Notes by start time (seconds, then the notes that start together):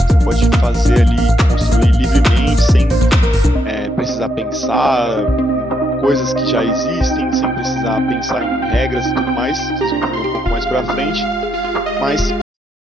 0.10 A#4 F5, kick, closed hi-hat, maracas
0.20 A#1 D4, closed hi-hat, maracas
0.31 A#1 A#3, open hi-hat
0.42 A#1 A#3, closed hi-hat, maracas
0.53 F5, kick, clap, closed hi-hat, maracas
0.64 A#1, closed hi-hat, maracas
0.74 A#1 A#4, open hi-hat
0.85 A#1 D4 F5, closed hi-hat, maracas
0.96 A#3, kick, closed hi-hat, maracas
1.07 A#1 A#3, closed hi-hat, maracas
1.18 A#1 A#3 F5, open hi-hat
1.28 A#1, closed hi-hat, maracas
1.39 A#4, kick, clap, closed hi-hat, maracas
1.50 A#1 D4 D#5, closed hi-hat, maracas
1.61 A#1 A#3, open hi-hat
1.72 A#1 A#3 F5, closed hi-hat, maracas
1.82 A#3, kick, closed hi-hat, maracas
1.93 A#1, closed hi-hat, maracas
2.04 A#1 A#4 F5, open hi-hat
2.15 A#1 D4, closed hi-hat, maracas
2.25 A#3 F5, kick, clap, closed hi-hat, maracas
2.36 A#1 A#3, clap, closed hi-hat, maracas
2.47 A#1 A#3, open hi-hat
2.57 A#1 D5, open hi-hat, maracas
2.69 A#4, kick, closed hi-hat, maracas
2.79 A#1 D4, closed hi-hat, maracas
2.90 A#1 A#3 C5, open hi-hat
3.01 A#1 A#3, closed hi-hat, maracas
3.12 A#3, kick, clap, closed hi-hat, maracas
3.23 A#1 A#4, closed hi-hat, maracas
3.33 G#1 A#4, open hi-hat
3.44 C2 D4, closed hi-hat, maracas
3.55 C2 C3 C4 D#4 G4 D#5
3.77 C5
3.87 D#4
3.98 C4 D#5, clap
4.09 C4
4.20 C4
4.31 D#5
4.41 C5
4.52 D#4
4.63 C4 D#5
4.74 C4
4.85 C4, clap
4.95 D5
5.06 C5
5.17 D#4 D#5
5.28 C2 C4
5.38 C4
5.49 C4 D#5
5.71 C5 D#5, clap
5.82 D#4, clap
5.92 C4
6.03 C4 C5
6.14 C4
6.36 C5 D#5
6.46 D#4
6.57 C4, clap
6.68 C4 D#5
6.79 C4
7.00 C2 F4 C5 G5
7.11 D#4
7.22 C4
7.33 C4
7.43 C4 G5, clap
7.65 C5
7.76 D#4 G5
7.87 C4
7.98 C4
8.08 C4 G5
8.30 C5, clap
8.41 D#4 F5
8.52 C4
8.62 C4 G5
8.73 C2 C4
8.95 C5 G5
9.05 D#4
9.16 C4 G5, clap
9.27 C4, clap
9.38 C4
9.49 G5
9.59 C5
9.70 D#4
9.81 G4 A#5
9.92 D4
10.03 C5, clap
10.13 C5 C6
10.24 G4
10.35 G4
10.46 F1 G#3 F4 G4 F5
10.67 F5
10.78 G#4
10.89 F4 F5, clap
11.00 F4
11.10 F4
11.21 F5
11.32 F5
11.43 G#4
11.54 F4 F5
11.64 F4
11.75 F4, clap
11.86 D#5
11.97 F5
12.08 G#4 F5
12.18 F1 F4
12.29 F4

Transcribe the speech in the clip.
Você pode fazer ali, construir livremente, sem é, precisar pensar em coisas que já existem, sem precisar pensar em regras e tudo mais. Vocês vão entender um pouco mais para frente. Mas